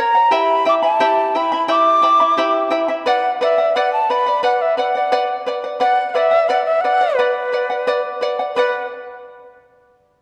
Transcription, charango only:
0.00 0.15 A#4 medium
0.00 0.15 C#5 medium
0.00 0.14 F#5 medium
0.15 0.31 C#5 soft
0.15 0.31 F#5 medium
0.31 0.65 E4 medium
0.31 0.66 G4 medium
0.31 0.65 E5 medium
0.31 0.64 G5 medium
0.31 0.66 B5 medium
0.65 0.83 E4 medium
0.65 0.82 E5 medium
0.65 0.83 G5 medium
0.65 0.81 B5 medium
0.83 1.00 E4 soft
0.83 1.00 E5 soft
0.83 1.00 B5 medium
1.00 1.34 E4 medium
1.00 1.35 G4 medium
1.00 1.35 E5 medium
1.00 1.34 G5 medium
1.00 1.35 B5 medium
1.35 1.52 E4 medium
1.35 1.51 E5 medium
1.35 1.52 G5 medium
1.35 1.51 B5 medium
1.52 1.68 E4 medium
1.52 1.68 E5 medium
1.52 1.68 B5 medium
1.68 2.02 E4 medium
1.68 2.03 G4 medium
1.68 2.02 E5 medium
1.68 2.01 G5 medium
1.68 2.02 B5 medium
2.02 2.20 E4 medium
2.02 2.19 E5 medium
2.02 2.20 G5 medium
2.02 2.19 B5 medium
2.20 2.37 E4 soft
2.20 2.37 E5 medium
2.20 2.37 B5 medium
2.37 2.70 E4 medium
2.37 2.72 G4 medium
2.37 2.70 E5 medium
2.37 2.69 G5 medium
2.37 2.70 B5 medium
2.70 2.88 E4 medium
2.70 2.88 E5 medium
2.70 2.89 G5 medium
2.70 2.87 B5 medium
2.88 3.06 E4 soft
2.88 3.06 E5 soft
2.88 3.06 B5 medium
3.06 3.40 B4 medium
3.06 3.41 D5 medium
3.06 3.41 F#5 medium
3.41 3.58 B4 medium
3.41 3.58 D5 medium
3.41 3.57 F#5 medium
3.58 3.75 D5 medium
3.58 3.75 F#5 medium
3.76 4.09 B4 medium
3.76 4.09 D5 medium
3.76 4.10 F#5 medium
4.10 4.27 B4 medium
4.10 4.27 D5 medium
4.10 4.25 F#5 medium
4.26 4.42 D5 medium
4.26 4.43 F#5 medium
4.43 4.76 B4 medium
4.43 4.77 D5 medium
4.43 4.78 F#5 medium
4.77 4.95 B4 medium
4.77 4.95 D5 medium
4.77 4.94 F#5 medium
4.95 5.11 D5 soft
4.95 5.11 F#5 medium
5.12 5.45 B4 medium
5.12 5.46 D5 medium
5.12 5.47 F#5 loud
5.46 5.64 B4 medium
5.46 5.64 D5 medium
5.46 5.63 F#5 medium
5.64 5.80 D5 soft
5.64 5.80 F#5 medium
5.80 6.14 B4 medium
5.80 6.14 D5 medium
5.80 6.15 F#5 medium
6.15 6.33 B4 medium
6.15 6.32 D5 medium
6.15 6.30 F#5 medium
6.31 6.49 D5 soft
6.31 6.49 F#5 medium
6.49 6.83 B4 medium
6.49 6.83 D5 medium
6.49 6.84 F#5 medium
6.84 7.01 B4 medium
6.84 7.01 D5 medium
6.84 7.00 F#5 medium
7.01 7.18 D5 soft
7.01 7.19 F#5 medium
7.19 7.51 B4 medium
7.19 7.52 D5 medium
7.19 7.53 F#5 medium
7.52 7.70 B4 medium
7.52 7.70 D5 medium
7.52 7.69 F#5 medium
7.70 7.86 D5 soft
7.70 7.87 F#5 medium
7.87 8.20 B4 medium
7.87 8.21 D5 medium
7.87 8.21 F#5 medium
8.21 8.39 B4 medium
8.21 8.39 D5 medium
8.21 8.38 F#5 medium
8.39 8.56 D5 soft
8.39 8.56 F#5 medium
8.56 8.84 B4 medium
8.56 8.84 D5 medium
8.56 8.85 F#5 loud

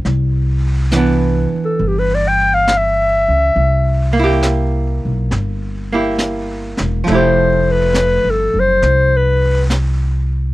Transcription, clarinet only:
1.65 1.89 A4 medium
1.88 2.01 G4 medium
1.99 2.16 B4 medium
2.15 2.29 D5 medium
2.28 2.56 G5 medium
2.54 2.79 F5 medium
2.77 4.21 E5 medium
7.15 7.73 C5 medium
7.72 8.32 B4 medium
8.30 8.61 A4 medium
8.60 9.18 C5 medium
9.17 9.64 B4 medium

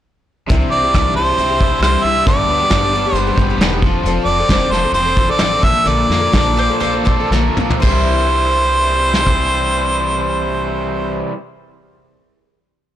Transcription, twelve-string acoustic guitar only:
0.50 0.83 C3 medium
0.50 0.83 G3 medium
0.50 0.83 D4 medium
0.50 0.83 E4 medium
0.50 0.82 G4 medium
0.83 0.94 D4 soft
0.83 0.94 E4 soft
0.83 0.94 G4 soft
0.94 1.16 C3 medium
0.94 1.16 G3 medium
0.94 1.16 D4 medium
0.94 1.17 E4 medium
0.94 1.17 G4 medium
1.17 1.27 G3 soft
1.17 1.28 D4 medium
1.17 1.28 E4 medium
1.17 1.27 G4 medium
1.28 1.38 D4 soft
1.28 1.39 E4 soft
1.28 1.39 G4 soft
1.38 1.49 G3 soft
1.38 1.50 D4 medium
1.38 1.50 E4 medium
1.38 1.48 G4 medium
1.49 1.60 D4 soft
1.49 1.61 E4 soft
1.49 1.60 G4 medium
1.61 1.72 G3 medium
1.61 1.71 D4 medium
1.61 1.70 E4 soft
1.61 1.68 G4 medium
1.69 1.81 D4 soft
1.69 1.82 E4 soft
1.69 1.81 G4 soft
1.82 2.04 C3 medium
1.82 2.03 G3 medium
1.82 2.04 D4 medium
1.82 2.04 E4 medium
1.82 2.05 G4 medium
2.04 2.26 G3 medium
2.04 2.26 D4 medium
2.04 2.27 E4 medium
2.04 2.26 G4 medium
2.26 2.60 G2 medium
2.26 2.60 D3 medium
2.26 2.60 G3 medium
2.26 2.60 B3 medium
2.26 2.59 D4 medium
2.26 2.59 G4 medium
2.60 2.69 G3 soft
2.60 2.69 B3 soft
2.60 2.70 D4 soft
2.60 2.70 G4 soft
2.70 2.93 G2 medium
2.70 2.93 D3 medium
2.70 2.92 G3 medium
2.70 2.93 B3 medium
2.70 2.93 D4 medium
2.70 2.93 G4 medium
2.93 3.04 G3 medium
2.93 3.05 B3 medium
2.93 3.05 D4 medium
2.93 3.04 G4 medium
3.05 3.14 G3 soft
3.05 3.15 B3 soft
3.05 3.16 D4 soft
3.05 3.16 G4 medium
3.16 3.27 G3 medium
3.16 3.26 B3 medium
3.16 3.26 D4 medium
3.16 3.25 G4 medium
3.27 3.37 G3 soft
3.27 3.38 B3 soft
3.27 3.38 D4 medium
3.27 3.38 G4 medium
3.38 3.49 G3 medium
3.38 3.49 B3 medium
3.38 3.49 D4 medium
3.38 3.48 G4 medium
3.50 3.60 G3 soft
3.50 3.60 B3 soft
3.50 3.60 D4 soft
3.50 3.60 G4 soft
3.61 3.71 G2 medium
3.61 3.71 D3 medium
3.61 3.72 G3 medium
3.61 3.72 B3 medium
3.61 3.72 D4 medium
3.61 3.71 G4 loud
3.72 3.83 G3 soft
3.72 3.83 B3 soft
3.72 3.83 D4 soft
3.72 3.83 G4 soft
3.84 4.04 F3 medium
3.84 4.05 C4 medium
3.84 4.05 D4 medium
3.84 4.06 A4 medium
4.06 4.38 F3 medium
4.06 4.39 C4 medium
4.06 4.39 D4 medium
4.06 4.38 A4 medium
4.39 4.50 C4 soft
4.39 4.49 D4 soft
4.39 4.49 A4 soft
4.51 4.71 F3 medium
4.51 4.72 C4 medium
4.51 4.72 D4 medium
4.51 4.73 A4 medium
4.72 4.83 F3 soft
4.72 4.83 C4 medium
4.72 4.84 D4 medium
4.72 4.83 A4 medium
4.84 4.95 C4 soft
4.84 4.95 D4 soft
4.84 4.94 A4 medium
4.95 5.06 F3 medium
4.95 5.06 C4 medium
4.95 5.06 D4 medium
4.95 5.04 A4 medium
5.05 5.17 C4 soft
5.05 5.17 D4 soft
5.05 5.16 A4 soft
5.18 5.29 F3 soft
5.18 5.29 C4 medium
5.18 5.28 D4 medium
5.18 5.27 A4 medium
5.29 5.39 C4 soft
5.29 5.40 D4 soft
5.29 5.40 A4 soft
5.39 5.51 F3 medium
5.39 5.51 C4 medium
5.39 5.52 D4 medium
5.39 5.51 A4 medium
5.52 5.63 C4 soft
5.52 5.62 D4 soft
5.52 5.63 A4 soft
5.62 5.84 F3 soft
5.62 5.85 A#3 medium
5.62 5.85 D4 medium
5.62 5.85 A4 medium
5.85 6.21 A#2 medium
5.85 6.21 D3 medium
5.85 6.21 F3 medium
5.85 6.20 A#3 medium
5.85 6.20 D4 medium
5.85 6.19 A4 medium
6.20 6.31 F3 soft
6.20 6.32 A#3 soft
6.20 6.33 D4 soft
6.20 6.32 A4 soft
6.32 6.57 A#2 medium
6.32 6.57 D3 medium
6.32 6.54 F3 medium
6.32 6.54 A#3 medium
6.32 6.56 D4 medium
6.32 6.55 A4 medium
6.55 6.68 F3 medium
6.55 6.68 A#3 medium
6.55 6.69 D4 medium
6.55 6.68 A4 medium
6.69 6.79 F3 soft
6.69 6.80 A#3 medium
6.69 6.80 D4 medium
6.69 6.80 A4 medium
6.80 6.93 F3 medium
6.80 6.93 A#3 medium
6.80 6.92 D4 medium
6.80 6.92 A4 medium
6.93 7.05 F3 soft
6.93 7.05 A#3 soft
6.93 7.06 D4 medium
6.93 7.06 A4 medium
7.06 7.19 F3 medium
7.06 7.19 A#3 medium
7.06 7.19 D4 medium
7.06 7.19 A4 medium
7.20 7.32 F3 soft
7.20 7.32 A#3 soft
7.20 7.32 D4 soft
7.20 7.32 A4 medium
7.34 7.58 A#2 medium
7.34 7.58 D3 medium
7.34 7.57 F3 medium
7.34 7.58 A#3 medium
7.34 7.58 D4 medium
7.34 7.58 A4 medium
7.58 7.83 F3 medium
7.58 7.84 A#3 medium
7.58 7.84 D4 medium
7.58 7.84 A4 medium
7.80 11.30 C3 medium
7.85 11.35 G3 medium
7.85 11.38 D4 medium
7.92 11.42 E4 medium
7.92 11.45 G4 medium

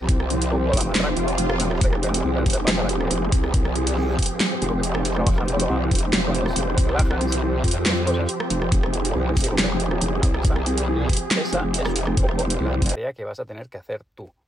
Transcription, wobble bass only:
0.00 0.72 C2 loud
0.73 0.83 F1 loud
0.85 0.93 F1 loud
0.95 1.15 F1 loud
1.17 1.62 F1 medium
1.62 1.80 E1 medium
1.81 2.23 F1 loud
2.25 2.44 C2 loud
2.46 2.66 F1 loud
2.68 3.09 F1 loud
3.11 3.31 F1 loud
3.32 4.17 C2 loud
4.62 4.71 F1 loud
4.73 5.25 F1 loud
5.27 5.68 F1 loud
5.70 5.90 C2 loud
5.91 6.11 F1 loud
6.13 6.54 F1 loud
6.56 6.76 F1 loud
6.78 7.62 C2 medium
7.64 8.27 F2 loud
8.50 8.70 F1 loud
8.72 9.14 F1 loud
9.15 9.35 C2 loud
9.37 9.57 F1 loud
9.58 10.00 F1 loud
10.02 10.21 F1 loud
10.23 11.08 C2 medium
11.53 11.62 F1 loud
11.64 12.16 F1 loud
12.17 12.59 F1 loud
12.60 12.80 C2 loud
12.82 12.96 F1 loud

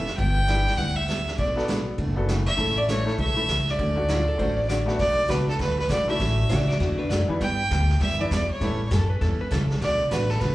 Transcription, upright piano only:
0.47 0.93 B3 medium
0.47 0.93 D4 medium
0.47 0.93 E4 medium
0.47 0.94 G4 medium
1.55 1.95 B3 medium
1.55 1.96 D4 medium
1.55 1.96 F#4 medium
1.55 1.96 A4 medium
2.15 2.26 B3 medium
2.15 2.27 D4 medium
2.15 2.27 F#4 medium
2.15 2.27 A4 medium
2.56 2.74 A3 medium
2.56 2.75 C#4 medium
2.56 2.75 E4 medium
2.56 2.75 A4 medium
3.05 3.16 A3 medium
3.05 3.17 C#4 medium
3.05 3.17 E4 medium
3.05 3.17 A4 medium
3.35 3.47 A3 medium
3.35 3.47 C#4 medium
3.35 3.47 E4 medium
3.35 3.48 A4 medium
3.96 4.07 A3 medium
3.96 4.07 C#4 medium
3.96 4.08 D4 medium
3.96 4.08 F#4 medium
4.37 4.55 A3 medium
4.37 4.55 C#4 medium
4.37 4.56 D4 medium
4.37 4.56 A4 medium
4.86 4.97 A3 medium
4.86 4.98 B3 medium
4.86 4.98 D4 medium
4.86 4.98 F#4 medium
5.29 5.46 F#3 medium
5.29 5.46 A3 medium
5.29 5.46 B3 medium
5.29 5.46 D4 medium
5.29 5.47 F#4 medium
6.07 6.47 F#3 medium
6.07 6.47 A3 medium
6.07 6.48 C#4 medium
6.07 6.48 D4 medium
6.07 6.48 E4 medium
7.28 7.39 E3 medium
7.28 7.39 G3 medium
7.28 7.39 B3 medium
7.28 7.39 D4 medium
7.28 7.40 E4 medium
8.19 8.29 E3 medium
8.19 8.30 G3 medium
8.19 8.30 B3 medium
8.19 8.30 D4 medium
8.19 8.30 E4 medium
8.60 9.44 A3 medium
8.60 9.44 B3 medium
8.60 9.45 C#4 medium
8.60 9.45 E4 medium
8.60 9.44 G4 medium

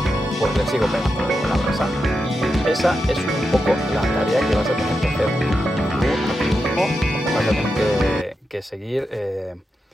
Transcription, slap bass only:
0.06 0.25 G1 medium
0.44 0.63 G1 medium
0.81 0.99 A1 medium
1.19 1.27 B1 loud
1.43 1.52 A1 medium
1.68 1.77 G1 loud
1.80 1.90 C2 medium
1.93 2.02 C#2 medium
2.05 2.24 D2 loud
2.42 2.61 D2 medium
2.79 2.98 E2 medium
3.17 3.26 F#2 medium
3.42 3.51 E2 medium
3.67 3.80 D2 loud
3.78 3.88 C2 loud
3.92 4.00 C#2 medium
4.03 4.22 D2 medium
4.41 4.60 D2 medium
4.78 4.96 E2 medium
5.03 5.13 D3 medium
5.16 5.25 E2 medium
5.41 5.49 D2 medium
5.53 5.62 A1 medium
5.78 5.91 C2 loud
5.91 5.99 C#2 medium
6.02 6.30 D2 medium
6.40 6.49 D2 medium
6.65 6.74 D2 loud
6.77 6.95 D3 medium
7.02 7.20 D3 medium
7.39 7.48 A2 medium
7.52 7.61 D3 medium
7.76 7.89 D2 loud
7.89 7.98 C#2 medium
8.01 8.23 D2 loud

